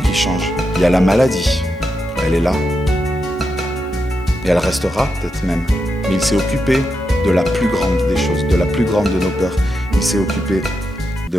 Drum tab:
HH |x-x-x-x-x-x-x-x-|x-x-x-x-x-x-x-x-|x-x-x-x-x-x-x-x-|x-x-x-x-x-x-x-x-|
SH |xxxxxxxxxxxxxxxx|xxxxxxxxxxxxxxxx|xxxxxxxxxxxxxxxx|xxxxxxxxxxxxxxxx|
SD |---rr-r---r-r---|---rr-----r-r---|---rr-r---r-r---|---rr-----r-r---|
BD |o-------o-------|o-------o-------|o-------o-------|o-----o-o-------|